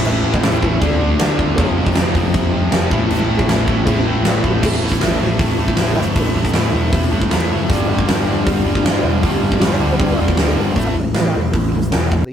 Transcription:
<<
  \new Staff \with { instrumentName = "Distorted electric guitar" } { \clef bass \time 4/4 \key g \lydian \tempo 4 = 157 <a, e a>8 <a, e a>8 <a, e a>8 <a, e a>8 <d a d'>8 <d a d'>8 <d a d'>8 <d a d'>8 | <f, c f>8 <f, c f>8 <f, c f>8 <f, c f>8 <f, c f>8 <f, c f>8 <f, c f>8 <a, e a>8 | <a, e a>8 <a, e a>8 <a, e a>8 <a, e a>8 <a, e a>8 <a, e a>8 <a, e a>8 <a, e a>8 | <a, e a>8 <a, e a>8 <a, e a>8 <a, e a>8 <a, e a>8 <a, e a>8 <a, e a>8 <a, e a>8 |
<a, e a>8 <a, e a>8 <a, e a>8 <a, e a>8 <a, e a>8 <a, e a>8 <a, e a>8 <a, e a>8 | <g, d g>8 <g, d g>8 <g, d g>8 <g, d g>8 <g, d g>8 <g, d g>8 <g, d g>8 <g, d g>8 | <g, d g>8 <g, d g>8 <g, d g>8 <g, d g>8 <g, d g>8 <g, d g>8 <g, d g>8 <g, d g>8 | <a, e a>8 <a, e>8 <a, e>8 <a, e>8 <a, e>8 <a, e>8 <a, e>8 <a, e>8 | }
  \new Staff \with { instrumentName = "Distorted electric guitar" } { \clef bass \time 4/4 \key g \lydian <a, e a>2 <d a d'>2 | <f, c f>2.~ <f, c f>8 <a, e a>8~ | <a, e a>2 <a, e a>2 | r1 |
r1 | <g, d g>1 | <g, d g>1 | r1 | }
  \new Staff \with { instrumentName = "Overdriven electric guitar" } { \clef bass \time 4/4 \key g \lydian <a, e a>8 <a, e a>8 <a, e a>8 <a, e a>8 <d a d'>8 <d a d'>8 <d a d'>8 <d a d'>8 | <f, c f>8 <f, c f>8 <f, c f>8 <f, c f>8 <f, c f>8 <f, c f>8 <f, c f>8 <a, e a>8 | <a, e a>8 <a, e a>8 <a, e a>8 <a, e a>8 <a, e a>8 <a, e a>8 <a, e a>8 <a, e a>8 | <a, e a>8 <a, e a>8 <a, e a>8 <a, e a>8 <a, e a>8 <a, e a>8 <a, e a>8 <a, e a>8 |
<a, e a>8 <a, e a>8 <a, e a>8 <a, e a>8 <a, e a>8 <a, e a>8 <a, e a>8 <a, e a>8 | <g, d g>8 <g, d g>8 <g, d g>8 <g, d g>8 <g, d g>8 <g, d g>8 <g, d g>8 <g, d g>8 | <g, d g>8 <g, d g>8 <g, d g>8 <g, d g>8 <g, d g>8 <g, d g>8 <g, d g>8 <g, d g>8 | <a, e a>8 <a, e>8 <a, e>8 <a, e>8 <a, e>8 <a, e>8 <a, e>8 <a, e>8 | }
  \new Staff \with { instrumentName = "Picked electric bass" } { \clef bass \time 4/4 \key g \lydian a,,8 a,,8 a,,8 a,,8 d,8 d,8 d,8 d,8 | f,,8 f,,8 f,,8 f,,8 f,,8 f,,8 f,,8 a,,8 | a,,8 a,,8 a,,8 a,,8 a,,8 a,,8 a,,8 a,,8 | a,,8 a,,8 a,,8 a,,8 a,,8 a,8 a,,8 g,,8 |
a,,8 a,,8 a,,8 e,,8 e,,8 g,8 e,8 fis,,8 | g,,8 g,,8 g,,8 g,,8 g,,8 g,8 g,,8 e,,8 | g,,8 g,,8 g,,8 d,8 d,8 e,8 d,8 g,,8 | a,,8 a,,8 a,,8 e,,8 a,,4 e,,8 e,,8 | }
  \new DrumStaff \with { instrumentName = "Drums" } \drummode { \time 4/4 cymc8. bd16 <cymc sn>8 bd8 <cymc bd>4 <cymc sn>8 bd8 | <cymc bd>8. bd16 <cymc sn>8 bd8 <cymc bd>4 <cymc sn>8 bd8 | cymc8. bd16 <cymc sn>8 bd8 <cymc bd>4 <cymc sn>8 bd8 | <cymc bd>8. bd16 <hho sn>4 <hho bd>8. bd16 <hho sn>4 |
<hho bd>8. bd16 <hho sn>4 <hho bd>8. bd16 <hho sn>4 | <hho bd>8. bd16 <hho sn>4 <hho bd>8. bd16 <hho sn>4 | <hho bd>8. bd16 <hho sn>4 <hho bd>8. bd16 <hho sn>4 | <hho bd>4 <hho sn>4 <hho bd>4 <hho sn>8 bd8 | }
>>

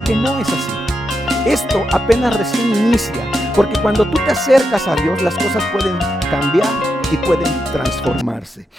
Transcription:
<<
  \new Staff \with { instrumentName = "Clean electric guitar" } { \time 5/4 \key des \major \tempo 4 = 146 des''8 f''8 des''8 c''8 bes'8 c''8 f''8 ees''8 ees''8 f''8 | des''8 f''8 des''8 c''8 bes'8 c''8 f''8 ees''8 ees''8 f''8 | des''8 f''8 des''8 c''8 bes'8 c''8 f''8 ees''8 ees''8 f''8 | des''8 f''8 des''8 c''8 bes'8 c''8 f''8 ees''8 ees''8 f''8 | }
  \new Staff \with { instrumentName = "Clean electric guitar" } { \time 5/4 \key des \major << { r4 f'4 aes'8 f'8 aes'2 | r4 f'4 aes'8 f'8 aes'2 | <ges' bes' c''>4 bes'4 c''8 bes'8 c''2 | <des' f' aes' c''>4 f'4 aes'8 f'8 aes'2 | } \\ { des8 des'4 des'2 des'8 des8 des'8 | des8 des'4 des'2 des'8 ees8 f8 | ges8 ges'4 ges'2 ges'8 ges8 ges'8 | des8 des'4 des'2 des'8 des8 c8 | } >> }
  \new Staff \with { instrumentName = "Picked electric bass" } { \clef bass \time 5/4 \key des \major des,8 r4. des,2 des,8 des,8 | des,8 r4. des,8 des,4. des,8 des,8 | ges,8 r4. ges,2 ges,8 ges,8 | des,8 r4. des,8 des,4. des,8 des,8 | }
  \new DrumStaff \with { instrumentName = "Drums" } \drummode { \time 5/4 <hh bd>8 hh8 <hh sn>8 hh8 <hh bd>8 <hh sn>8 <hh sn>8 hh8 <hh bd>8 <hh bd>8 | <hh bd>8 hh8 <hh sn>8 <hh sn>8 <hh bd>8 hh8 <hh sn>8 hh8 <hh bd>8 <hh bd>8 | <hh bd>8 hh8 <hh sn>8 hh8 <hh bd>8 hh8 <hh sn>8 <hh sn>8 <hh bd>8 <hh bd sn>8 | <hh bd>8 hh8 <hh sn>8 hh8 <hh bd sn>8 hh8 <hh sn>8 hh8 <hh bd sn>8 tommh8 | }
>>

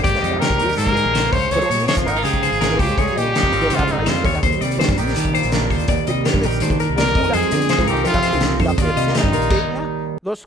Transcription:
<<
  \new Staff \with { instrumentName = "Clean electric guitar" } { \time 4/4 \key ees \major \tempo 4 = 165 d''8 ees''8 g'8 bes'8 c''8 aes'8 c''8 des''8 | c''8 des''8 c''8 bes'8 g'8 c''8 bes'8 c''8 | des''8 ees''8 g'8 bes'8 c''8 aes'8 c''8 des''8 | c''8 d''8 c''8 bes'8 g'8 c''8 bes'8 c''8 |
d''8 ees''8 g'8 bes'8 c''8 bes'8 d''8 ees''8 | c''8 d''8 c''8 bes'8 g'8 c''8 bes'8 c''8 | d''8 ees''8 g'8 bes'8 r2 | }
  \new Staff \with { instrumentName = "Trumpet" } { \time 4/4 \key ees \major g'4 bes'4 bes'4. c''8 | des''4 des''8 bes'8 aes'4. g'8 | aes'8 g'4. f'8 ees'8 f'8. r16 | r1 |
r2. bes'4 | aes'4. g'8 f'4. r8 | f'4 ees'2~ ees'8 r8 | }
  \new Staff \with { instrumentName = "Clean electric guitar" } { \clef bass \time 4/4 \key ees \major << { <g bes>8 g4 g'8 bes4 bes8 r8 | ees'4 f'8 ees'16 f'16 ees'8 f'4 r8 | g4 ees'8 c'8 g8 c'4 r8 | r8 g4 g'8 d'8 g8 d'4 |
r8 g4 g'8 d'4. r8 | aes4 ees'8 c'8 aes8 c'4 r8 | r8 g4 f'8 r2 | } \\ { aes,4. ees4 ees4 des8~ | des4 f4 aes,4. des8~ | des4 f4 aes,4. des8 | ees,4. ees4 bes,4. |
ees,4. ees4. ees,8 f,8~ | f,4 f4 c4. f,8 | ees,4. ees2~ ees8 | } >> }
  \new Staff \with { instrumentName = "Fingered electric bass" } { \clef bass \time 4/4 \key ees \major aes,,16 r16 f,8 r16 c,16 ees,8 aes,8. bes,,8. des,8 | des,16 r16 bes,8 r16 f,16 aes,,8 des8. aes,,8. des,8 | des,16 r16 bes,8 r16 f,16 aes,,8 des8. aes,,16 f,8 ees,8 | ees,16 r16 c8 r16 g,16 bes,,8 ees8. bes,,8. ees,8 |
ees,16 r16 c8 r16 g,16 bes,,8 ees8. c,8. f,8 | f,16 r16 d8 r16 aes,16 c,8 f8. c,8. f,8 | ees,16 r16 c8 r16 g,16 bes,,8 r2 | }
  \new DrumStaff \with { instrumentName = "Drums" } \drummode { \time 4/4 <hh bd>16 <hh sn>16 hh8 <hh sn>16 bd16 hh16 hh16 hh16 <hh bd>16 hh8 <hh sn>16 hh16 <hho bd>16 hh16 | hh16 hh16 hh16 hh16 <hh sn>16 <hh bd>16 hh16 hh16 hh16 <hh bd>16 hh16 hh16 <hh sn>8 <hho bd>16 hh16 | <hh bd>16 hh16 hh8 <hh sn>16 bd16 hh16 hh16 hh16 bd16 hh8 <hh sn>16 hh16 <hho bd>16 hh16 | <hh bd>16 hh16 hh16 hh16 <hh sn>16 <hh bd>16 hh16 <hh sn>16 hh16 <hh bd>16 hh16 hh16 <hh sn>8 <hho bd>16 hh16 |
<hh bd>16 hh16 hh8 <hh sn>16 bd16 hh16 hh16 hh16 <hh bd>16 hh8 <hh sn>16 hh16 <hho bd>16 hh16 | hh16 hh16 hh16 hh16 <hh sn>16 <hh bd>16 hh16 hh16 hh16 <hh bd>16 <hh sn>16 hh16 <hh sn>8 <hho bd>16 hh16 | <hh bd>16 hh16 hh16 sn16 <hh sn>16 bd16 hh16 hh16 <cymc bd>4 r4 | }
>>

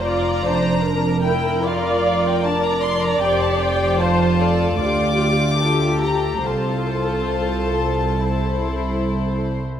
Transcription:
<<
  \new Staff \with { instrumentName = "Violin section" } { \time 4/4 \key f \major \tempo 4 = 74 bes''4. g''8 f''8. g''16 a''16 bes''16 c'''16 bes''16 | g''16 a''16 g''8 a''4 d'''4. bes''8 | a''2.~ a''8 r8 | }
  \new Staff \with { instrumentName = "Viola section" } { \time 4/4 \key f \major d''8 c''8 bes'4 d''4 d''4~ | d''4 c''8 a'8 g'4 f'8 g'8 | a'2.~ a'8 r8 | }
  \new Staff \with { instrumentName = "Violin section" } { \time 4/4 \key f \major << { d''4 bes'2. | c''4 c''8 d''8 d''4 a'4 | c''2 c''4.~ c''16 r16 | } \\ { f'8 d'8 d'8 e'8 f'4 d'4 | g'4 f'4 f'4 g'4 | f'2 e'4.~ e'16 r16 | } >> }
  \new Staff \with { instrumentName = "Cello section" } { \clef bass \time 4/4 \key f \major f,1 | f,2 d,2 | c,2.~ c,8. r16 | }
  \new Staff \with { instrumentName = "Double bass section" } { \clef bass \time 4/4 \key f \major f,,1 | f,,2 d,2 | c,2.~ c,8. r16 | }
>>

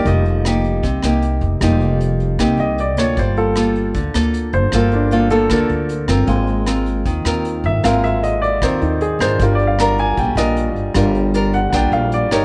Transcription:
<<
  \new Staff \with { instrumentName = "Grand piano" } { \time 4/4 \key g \phrygian \tempo 4 = 154 << { ees''2 r2 | r2 r8 ees''8 d''8 cis''8 | c''8 a'8 r2 r8 c''8 | bes'8 d'8 f'8 a'8 bes'2~ |
bes'4 r2 r8 e''8 | f''8 e''8 ees''8 d''8 c''8 ees'8 aes'8 c''8 | \tuplet 3/2 { bes'8 d''8 f''8 } bes''8 aes''8 g''8 ees''8 r4 | r4. fis''8 <fis'' g''>8 f''8 d''8 cis''8 | } \\ { <g bes ees'>4. r2 r8 | <g bes ees'>1 | r8 <bes f'>8 r2. | <bes f'>4. <a bes f'>8 r2 |
<bes c' f'>8 r2. r8 | <bes c' f'>1 | <g d' f'>8 r2. r8 | <g d' f'>8 r2. r8 | } >> }
  \new Staff \with { instrumentName = "Nylon-string guitar" } { \time 4/4 \key g \phrygian << { <bes ees' g'>8 r8 <bes ees' g'>4 r8 <bes ees' g'>4. | <bes ees' g'>2 <bes ees' g'>4 r8 <bes f' a'>8~ | <bes f' a'>4 <bes f' a'>4 r8 <bes f' a'>4. | <bes f' a'>4 <bes f' a'>8 <bes f' a'>8 <bes f' a'>4 r8 <c' f' bes'>8~ |
<c' f' bes'>4 <c' f' bes'>4. <c' f' bes'>4. | <c' f' bes'>4. r8 <c' f' bes'>4 r8 <d' f' bes'>8~ | <d' f' bes'>4 <d' f' bes'>4 r8 <d' f' bes'>4. | <d' f' bes'>4 <d' f' bes'>8 r8 <d' f' bes'>4. <ees' g' bes'>8 | } \\ { f2 c2 | f2 c2 | g2 d2 | g2 d2 |
aes2 ees2 | aes2 ees2 | g2 g2 | g2 g2 | } >> }
  \new Staff \with { instrumentName = "Upright bass" } { \clef bass \time 4/4 \key g \phrygian f,,2 c,8 c,4 f,,8 | f,,2 c,8 c,4 d,8 | g,,2 d,8 d,4 g,,8 | g,,2 d,8 d,4 g,,8 |
aes,,2 ees,8 ees,4 aes,,8 | aes,,2 ees,8 ees,4 aes,,8 | g,,2 bes,,8 bes,,4 g,,8 | g,,2 bes,,8 bes,,4 g,,8 | }
  \new DrumStaff \with { instrumentName = "Drums" } \drummode { \time 4/4 <hh bd>8 hh8 <hh ss>8 hh8 <hh bd>8 <hh ss>8 hh8 hh8 | <hh bd ss>8 hh8 hh8 hh8 <hh bd ss>8 hh8 hh8 <hh ss>8 | <hh bd>8 hh8 <hh ss>8 hh8 <hh bd>8 <hh ss>8 hh8 hh8 | <hh bd ss>8 hh8 hh8 hh8 <hh bd ss>8 hh8 hh8 ss8 |
<hh bd>8 hh8 <hh ss>8 hh8 <hh bd>8 ss8 hh8 hh8 | <hh bd ss>8 hh8 hh8 hh8 <hh bd ss>8 hh8 hh8 <hh ss>8 | <hh bd>8 hh8 <hh ss>8 hh8 <hh bd>8 <hh ss>8 hh8 hh8 | <hh bd ss>8 hh8 hh8 hh8 <hh bd ss>8 hh8 hh8 ss8 | }
>>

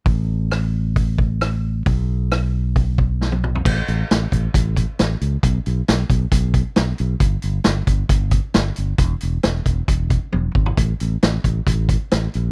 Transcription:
<<
  \new Staff \with { instrumentName = "Fingered electric bass" } { \clef bass \time 4/4 \key b \mixolydian \tempo 4 = 135 a,,1 | b,,1 | a,,8 a,,8 a,,8 a,,8 a,,4 a,,8 cis,8 | b,,8 b,,8 b,,8 b,,8 b,,4 b,,8 b,,8 |
g,,8 g,,8 g,,8 g,,8 g,,4 g,,8 g,,8 | e,,8 e,,8 e,,8 e,,8 e,,4 e,,8 gis,,8 | a,,8 a,,8 a,,8 a,,8 a,,4 a,,8 bes,,8 | }
  \new DrumStaff \with { instrumentName = "Drums" } \drummode { \time 4/4 <hho bd>4 <hho ss>4 <hho bd>8 bd8 <hho ss>4 | <hho bd>4 <hho ss>4 <hho bd>8 bd8 sn16 tommh16 toml16 tomfh16 | <cymc bd>8 hh8 <hh sn>8 <hh bd>8 <hh bd>8 <hh bd>8 <hh sn>8 hh8 | <hh bd>8 hh8 <hh sn>8 <hh bd>8 <hh bd>8 <hh bd>8 <hh sn>8 hh8 |
<hh bd>8 hh8 <hh sn>8 <hh bd>8 <hh bd>8 <hh bd>8 <hh sn>8 hh8 | <hh bd>8 hh8 <hh sn>8 <hh bd>8 <hh bd>8 <hh bd>8 tommh8 bd16 tomfh16 | <hh bd>8 hh8 <hh sn>8 <hh bd>8 <hh bd>8 <hh bd>8 <hh sn>8 hh8 | }
>>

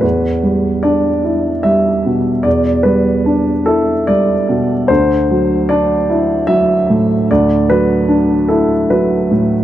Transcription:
<<
  \new Staff \with { instrumentName = "Grand piano" } { \time 3/4 \key e \minor \tempo 4 = 75 b'4 d''4 e''4 | d''8 b'4 a'8 d''4 | c''4 d''4 e''4 | d''8 b'4 a'8 b'8 r8 | }
  \new Staff \with { instrumentName = "Grand piano" } { \clef bass \time 3/4 \key e \minor e,8 g8 d'8 e'8 g8 b,8 | e,8 g8 d'8 e'8 g8 b,8 | d,8 fis8 d'8 e'8 fis8 a,8 | d,8 fis8 d'8 e'8 fis8 a,8 | }
>>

